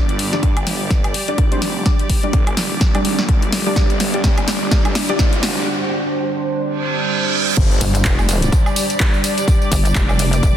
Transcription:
Already playing: G1 G3 D4 G4 D5 D6, riser
0.09 closed hi-hat
0.19 open hi-hat
0.33 G3 D4 D5, snare, closed hi-hat
0.43 G2, kick, closed hi-hat
0.57 G1, closed hi-hat, high woodblock
0.67 snare, open hi-hat
0.81 G1
0.91 kick, snare, closed hi-hat
1.04 closed hi-hat, high woodblock
1.14 open hi-hat
1.28 G3 D4 D5, closed hi-hat
1.38 G#1, kick, closed hi-hat
1.52 G3 D4 C5, closed hi-hat
1.62 F1, snare, open hi-hat
1.86 G3 D4 D5, kick, snare, closed hi-hat
1.99 closed hi-hat
2.10 kick, open hi-hat
2.23 G3 D4 D5, closed hi-hat
2.33 G1, kick, closed hi-hat
2.47 closed hi-hat, high woodblock
2.57 snare, open hi-hat
2.81 F1, kick, snare, closed hi-hat
2.95 G3 D4 D5, closed hi-hat, high woodblock
3.05 G#1, open hi-hat
3.19 A#1, snare, closed hi-hat
3.29 G#1, kick, closed hi-hat
3.42 closed hi-hat
3.52 F1, snare, open hi-hat
3.66 G3 D4 D5
3.76 G1 G3 D4 C5 D5, kick, snare, closed hi-hat
3.90 closed hi-hat
4.00 snare, open hi-hat
4.14 G3 D4 D5, closed hi-hat
4.24 G2, kick, snare, closed hi-hat
4.38 G1, closed hi-hat, high woodblock
4.48 snare, open hi-hat
4.62 G1
4.71 G3 D4 D5, kick, snare, closed hi-hat
4.85 closed hi-hat, high woodblock
4.95 snare, open hi-hat
5.09 G3 D4 D5, closed hi-hat
5.19 G#1, kick, snare, closed hi-hat
5.33 closed hi-hat
5.43 F1, snare, open hi-hat
6.62 reverse cymbal
7.57 G1 G3 D4 D5, kick, closed hi-hat, crash, tambourine, downlifter
7.71 tambourine
7.81 G1, open hi-hat, tambourine
7.90 G4
7.95 closed hi-hat, tambourine
8.05 F1, kick, clap, closed hi-hat, tambourine
8.19 tambourine, high woodblock
8.27 D5, open hi-hat, tambourine
8.42 closed hi-hat, tambourine
8.52 kick, closed hi-hat, tambourine
8.66 tambourine, high woodblock
8.76 open hi-hat, tambourine
8.90 closed hi-hat, tambourine
9.00 kick, clap, closed hi-hat, tambourine
9.14 tambourine
9.24 open hi-hat, tambourine
9.34 D6
9.38 closed hi-hat, tambourine
9.48 kick, closed hi-hat, tambourine
9.62 tambourine
9.72 G1, kick, open hi-hat, tambourine
9.85 closed hi-hat, tambourine
9.95 F1, kick, clap, closed hi-hat, tambourine
10.09 tambourine, high woodblock
10.19 open hi-hat, tambourine
10.33 closed hi-hat, tambourine
10.43 F1, kick, closed hi-hat, tambourine

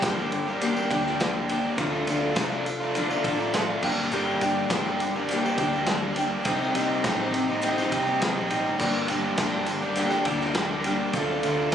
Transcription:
Already playing: A#4 D5 G5 D6
0.02 G1 G2 D3 G3 A#3 D4 G4, kick, snare, ride, tambourine
0.17 G3 A#3 D4 G4, tambourine
0.32 muted overdriven electric guitar stroke, ride
0.47 G3 A#3 D4 G4, tambourine
0.61 G2 D3 G3 A#3 D4 G4, ride, tambourine
0.75 G3 A#3 D4 G4, tambourine
0.90 D2 G3 A#3 D4 G4, kick, ride
1.04 G3 A#3 D4 G4, snare
1.19 G2 D3 G3 A#3 D4 G4, snare, ride, tambourine
1.33 G3 A#3 D4 G4
1.48 G3 A#3 D4 G4, ride
1.52 G3
1.76 D2 D3 F3 A3 D4 F4 A4 F5, kick, ride
2.05 D2 D3 A3 D4 F4 A4, ride, tambourine
2.34 C2 D3 F3 A3 D4 F4, kick, snare, ride, tambourine
2.39 A4
2.50 A3 D4 F4, tambourine
2.65 muted overdriven electric guitar stroke, ride, tambourine
2.80 A3 D4 F4, tambourine
2.95 D3 F3 D4 F4 A4, ride, tambourine
3.10 A3 D4 F4, tambourine
3.24 A1 D3 A3 D4 F4 A4, kick, ride
3.39 A3 D4 F4, tambourine
3.54 D3 A3 D4 F4, snare, ride, tambourine
3.68 A3 D4 F4
3.82 G1 G2 D3 G3 A#3 D4 G4 A#4 G5, kick, crash
4.12 G1 G2 D3 G3 A#3 D4 G4
4.41 G1 G3 A#3 D4 G4, ride, tambourine
4.70 G1 G2 D3 G3 A#3 D4 G4, kick, snare, ride, tambourine
4.85 G3 A#3 D4 G4, tambourine
5.00 muted overdriven electric guitar stroke, ride, tambourine
5.15 G3 A#3 D4 G4, tambourine
5.29 G2 D3 G3 A#3 D4, ride, tambourine
5.33 G4
5.44 G3 A#3 D4 G4, tambourine
5.57 D2 G3 A#3 D4 G4, kick, ride
5.63 G3
5.73 G3 A#3 D4 G4, tambourine
5.86 G2 D3 G3, snare, ride, tambourine
5.91 A#3 D4 G4
6.02 G3 A#3 D4 G4
6.16 G3 A#3 D4 G4, ride, tambourine
6.44 C2 C3 G3 C4 C5 D#5 D#6, kick, ride, tambourine
6.48 D#4 G4
6.63 tambourine
6.74 C2 G3 C4 D#4 G4, ride, tambourine
6.91 tambourine
7.04 A1 C3 G3 C4 D#4 G4, kick, snare, ride, tambourine
7.18 C4 D#4 G4
7.33 muted overdriven electric guitar stroke, ride, tambourine
7.47 C4 D#4 G4, tambourine
7.62 C3 G3 C4 D#4 G4, ride, tambourine
7.77 C4 D#4 G4, snare, tambourine
7.92 C2 G3 C4 D#4 G4, kick, ride, tambourine
8.06 C4 D#4 G4, tambourine
8.20 C2 C3 G3 C4 D#4 G4, snare, ride, tambourine
8.34 A#1 C4 D#4 G4, tambourine
8.49 A1 G3 C4 D#4 G4, ride, tambourine
8.66 G1, tambourine
8.79 G1 G2 D3 G3 A#3 D4 G4 A#4 D5 G5 D6, kick, crash
9.07 G1 G3 A#3 D4 G4, ride, tambourine
9.12 G3
9.37 G1 G2 D3 G3 A#3 D4 G4, kick, snare, ride, tambourine
9.53 G3 A#3 D4 G4
9.66 muted overdriven electric guitar stroke, ride, tambourine
9.82 G3 A#3 D4 G4, tambourine
9.95 G2 D3 G3 A#3 D4 G4, ride, tambourine
10.11 G3 A#3 D4 G4, snare, tambourine
10.25 D2 G3 A#3 D4 G4, kick, ride
10.30 G3
10.41 G3 A#3 D4 G4, snare, tambourine
10.54 G2 D3 G3 A#3 D4 G4, snare, ride, tambourine
10.71 G3 A#3 D4 G4
10.84 G3 A#3 D4 G4, ride, tambourine
11.13 D2 D3 F3 A3 D4 F4 A4 F5, kick, ride
11.43 D2 D3 A3 D4 F4, ride, tambourine
11.72 D3

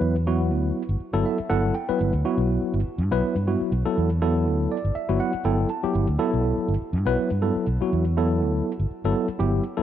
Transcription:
Already playing: F#3 B3 E4 B4
0.01 E2
0.27 F#3 B3 E4 F#4
0.51 D2
0.89 G1
1.00 muted fingered electric bass stroke
1.13 G1 F#3 B3 E4 A4
1.26 E5
1.40 muted fingered electric bass stroke
1.49 G1 F#3 B3 E4 A4 F#5
1.74 G5
1.89 F#3 B3 E4 B4, muted fingered electric bass stroke
2.01 G1
2.13 D2
2.25 F#3 B3 E4 F#4
2.38 B1
2.63 muted fingered electric bass stroke
2.74 G1
2.88 muted fingered electric bass stroke
2.98 G2
3.11 B1 F#3 B3 E4 B4
3.23 muted fingered electric bass stroke
3.36 G2
3.47 F#3 B3 E4 F#4
3.61 muted fingered electric bass stroke
3.72 B1
3.86 F#3 B3 E4 A4, muted fingered electric bass stroke
3.98 E2
4.22 F#3 B3 E4 A4
4.47 D2
4.72 D5
4.85 G1
4.95 E5, muted fingered electric bass stroke
5.09 G1 F#3 B3 E4 F#4
5.20 F#5
5.34 muted fingered electric bass stroke
5.45 G1 F#3 B3 E4 A4 G5
5.70 A5
5.83 F#3 B3 E4 G4, muted fingered electric bass stroke
5.95 G1
6.08 D2
6.19 F#3 B3 E4 A4
6.34 B1
6.58 muted fingered electric bass stroke
6.68 G1
6.82 muted fingered electric bass stroke
6.93 G2
7.06 B1 F#3 B3 E4 B4
7.18 muted fingered electric bass stroke
7.31 G2
7.42 F#3 B3 E4 A4
7.56 muted fingered electric bass stroke
7.67 B1
7.81 F#3 B3 E4 F#4, muted fingered electric bass stroke
7.93 E2
8.17 F#3 B3 E4 A4
8.42 D2
8.80 G1
8.91 muted fingered electric bass stroke
9.04 G1 F#3 B3 E4 A4
9.29 muted fingered electric bass stroke
9.39 G1 F#3 B3 E4 G4
9.77 F#3 B3 E4 A4, muted fingered electric bass stroke

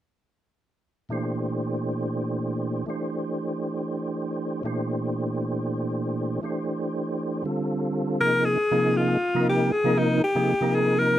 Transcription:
1.09 A#2 E3 A3 D4 G4 C5
2.86 E3 A3 D4 G4 C5
4.63 A#2 E3 A3 D4 G4 C5
6.42 E3 A3 D4 G4 C5
7.44 D3 G3 C4 F4 A4
8.20 C3 F3 A#3 D#4 G#4 A#4
8.45 G#4
8.71 C3 F3 A#3 D#4 G#4
8.97 F4
9.34 C3 F3 A#3 D#4 A#4
9.49 G4
9.73 G#4
9.84 C3 F3 A#3 D#4 A#4
9.98 D#4
10.24 G4
10.35 C3 F3 A#3 D#4 G#4
10.60 C3 F3 A#3 D#4 A#4
10.75 G#4
10.99 A#4

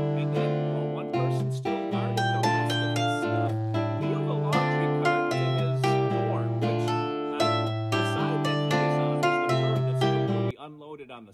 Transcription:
Already playing: D3 G3 D4 E4
0.34 D3 A3 C4 F4
1.13 C3 A3 C4 F4
1.39 muted nylon-string guitar stroke
1.65 G3 A#3 E4 G4
1.91 A#2 G3 A#3 E4 G4
2.17 G5
2.43 D3 A3 D4 F4 A5
2.70 G5
2.96 F5
3.22 A2 A3 D4 F4
3.48 muted nylon-string guitar stroke
3.74 G3 D4 E4
4.00 D3 G3 D4 E4
4.53 D3 A3 C4 D4 F4
5.05 F4
5.31 C3 A3 C4 F4 E5
5.58 muted nylon-string guitar stroke
5.84 G3 A#3 E4 G4
6.09 A#2 G3 A#3 E4 G4
6.61 D3 A3 D4 F4
6.88 A4
7.39 A2 A3 D4 F4 E5
7.66 muted nylon-string guitar stroke
7.92 G3 D4 E4 G4
8.18 D3 G3 D4 E4
8.45 D5
8.71 D3 A3 C4 D4 F4
9.23 F4
9.49 C3 A3 C4 F4 E5
9.75 muted nylon-string guitar stroke
10.01 G3 A#3 E4 G4
10.27 A#2 G3 A#3 E4 G4

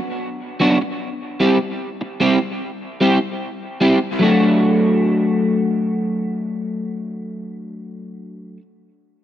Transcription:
0.60 F#3 B3 D4 F#4
0.82 muted clean electric guitar stroke
1.40 G3 C4 E4 G4
2.01 muted clean electric guitar stroke
2.20 G3 C4 E4 G4
3.01 G3 C4 E4 G4
3.81 G3 C4 E4 G4
4.19 F#3 A3 D4
4.24 F#4

